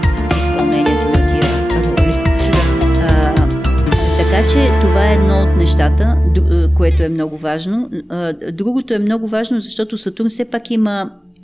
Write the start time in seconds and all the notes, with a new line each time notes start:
Already playing: D3 F3 A#3 F4
0.03 A#5, kick, closed hi-hat
0.17 D2, closed hi-hat
0.31 D2 F4 D5, snare, closed hi-hat
0.45 closed hi-hat
0.59 D2 F4, closed hi-hat
0.72 closed hi-hat
0.86 D2 A#3 A4, closed hi-hat
1.00 closed hi-hat
1.14 D2 D3 F4, kick, closed hi-hat
1.28 closed hi-hat
1.42 D2 F6, snare, closed hi-hat
1.56 closed hi-hat
1.70 A#1 A#5, open hi-hat
1.83 closed hi-hat
1.97 C2 C3 G3 E4 E6, kick, closed hi-hat
2.11 closed hi-hat
2.25 A#5, kick, closed hi-hat
2.39 C2, closed hi-hat
2.53 C2 C5, snare, closed hi-hat
2.67 closed hi-hat
2.81 C2 E4, closed hi-hat
2.95 closed hi-hat
3.09 C2 A#3, kick, closed hi-hat
3.23 closed hi-hat
3.37 C2 C3, kick, closed hi-hat
3.50 closed hi-hat
3.64 C2 E6, closed hi-hat, high tom
3.78 closed hi-hat, mid tom
3.86 D3
3.92 D2 D3 F3 A3 E4 A4, kick, crash
3.98 E4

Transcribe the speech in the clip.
изпълнението на тия роли. Да. А, така че това е едно от нещата, което е много важно. Другото е много важно, защото Сатурн все пак има,